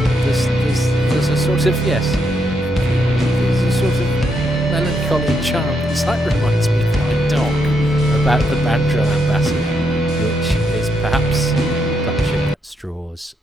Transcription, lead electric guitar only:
X:1
M:4/4
L:1/8
Q:"Swing" 1/4=57
K:D
V:1 name="Lead electric guitar"
B6 B2 | d d3 B B A2 | B6 B2 |]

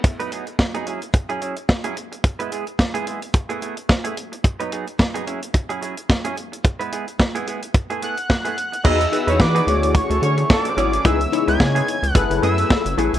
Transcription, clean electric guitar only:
X:1
M:4/4
L:1/16
Q:"Swing 16ths" 1/4=109
K:E
V:1 name="Clean electric guitar"
z [F,B,DB] [F,B,DG] z2 [F,B,DG] [F,CEG] z2 [F,CEG] [F,CEG] z2 [F,CEG] z2 | z [G,B,EB] [G,B,EG] z2 [G,B,EG] [G,B,EG] z2 [A,B,EG] [A,B,EG] z2 [A,B,EG] z2 | z [F,B,DB] [F,B,DG] z2 [F,B,DG] [F,CEG] z2 [F,CEG] [F,CEG] z2 [F,CEG] z2 | z [G,B,EB] [G,B,EG] z2 [G,B,EG] [G,B,EG] z2 [A,B,EG] [A,B,EG] z2 [A,B,EG] z2 |
[F,B,DG] z2 [F,B,DB] z [F,B,DG] z8 [F,CEG] [F,CEG] | [G,B,EG] z2 [G,B,EB] z [G,B,EG] z4 [A,B,EG] [A,B,EG] z2 [A,B,EG] [A,B,EG] |]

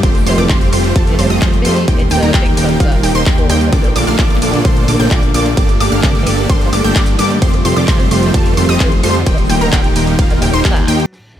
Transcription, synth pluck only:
X:1
M:4/4
L:1/16
Q:1/4=130
K:Fmix
V:1 name="Synth pluck"
c' z c' d' c'2 c'2 a2 c' e' c' z c' z | g z g b g2 g2 f2 g c' g z g z | d' z d' f' d'2 d'2 c'2 d' g' d' z d' z | d' z d' f' d'2 d'2 c'2 d' g' d' z d' z |
c' z c' d' c'2 c'2 a2 c' e' c' z c' z | g z g b g2 g2 f2 g c' g z g z |]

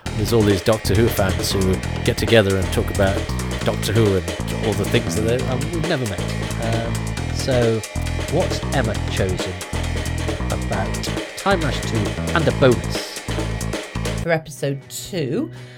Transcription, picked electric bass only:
X:1
M:4/4
L:1/16
Q:"Swing 16ths" 1/4=135
K:Ador
V:1 name="Picked electric bass" clef=bass
E,,,2 z E,,, z3 E,,,2 z E,,,2 z B,,,2 z | E,,,2 z E,,, z3 E,,,2 z E,,,2 z B,,,2 z | A,,,2 z A,,, z3 A,,,2 z A,,,2 z E,,2 z | A,,,2 z A,,, z3 A,,,2 z A,,,2 z A,,,2 z |
E,,,2 z E,,, z3 E,,,2 z E,,,2 z B,,,2 z | E,,,2 z E,,, z3 E,,,2 z E,,,2 z B,,,2 z | A,,,2 z A,,, z3 A,,,2 z A,,,2 z E,,2 z | A,,,2 z A,,, z3 A,,,2 z A,,, z2 A,,,2 z |]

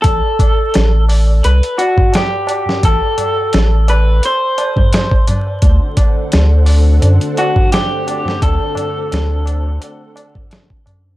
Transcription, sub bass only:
X:1
M:4/4
L:1/8
Q:"Swing 16ths" 1/4=86
K:Dmix
V:1 name="Sub bass" clef=bass
A,,, z A,,,2 C,, z3 | A,,, z A,,,2 z4 | D,, z D,,2 F,, z3 | D,, z D,,2 z3 F,, |]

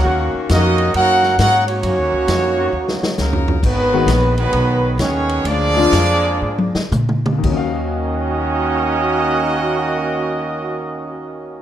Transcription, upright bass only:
X:1
M:4/4
L:1/8
Q:"Swing" 1/4=128
K:Ebm
V:1 name="Upright bass" clef=bass
E,, z F,,2 G,,2 A,,2 | (3G,, E,, D,, F,,2 E,, z D,,2 | A,,,2 B,,,2 C,,2 E,,2 | =D,,2 F,,2 A,, z B,,2 |
E,,8- | E,,8 |]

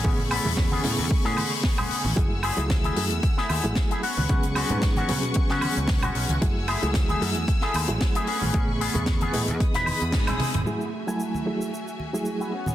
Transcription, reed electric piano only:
X:1
M:4/4
L:1/16
Q:"Swing 16ths" 1/4=113
K:F#dor
V:1 name="Reed electric piano"
[C,A,B,G]3 [C,A,B,G]3 [C,A,B,G]8- [C,A,B,G]2 | [F,A,EG]2 z [F,A,EG]3 [F,A,EG]2 z3 [F,A,EG]3 z2 | [F,B,CG]3 [F,B,CG]3 [F,B,CG]8- [F,B,CG]2 | [F,A,EG]2 z [F,A,EG]3 [F,A,EG]2 z3 [F,A,EG]3 z2 |
[C,A,B,G]3 [C,A,B,G]3 [E,B,Gd]8- [E,B,Gd]2 | [F,A,EG]2 z [F,A,Eg]3 [F,A,EG]2 z3 [F,A,EG]3 z2 |]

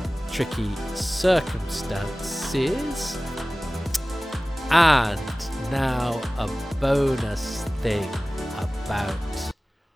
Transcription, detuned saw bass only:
X:1
M:4/4
L:1/16
Q:1/4=126
K:Am
V:1 name="Detuned saw bass" clef=bass
E,,, z E,,, z E,,, z E,,, z E,,, z E,,, z E,,, z E,,, E,,, | E,,, z E,,, z E,,, z E,,, z E,,, z E,,, z E,,, z E,,, E,, | A,,, z A,,, z A,,, z A,,, z A,,, z A,,, z A,,, z A,,, A,,, | A,,, z A,,, z A,,, z A,,, z A,,, z A,,, z A,,, z A,,, A,,, |
D,, z D,, z D,, z D,, z D,, z D,, z D,, z D,, D,, |]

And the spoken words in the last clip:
tricky circumstances. And now a bonus thing about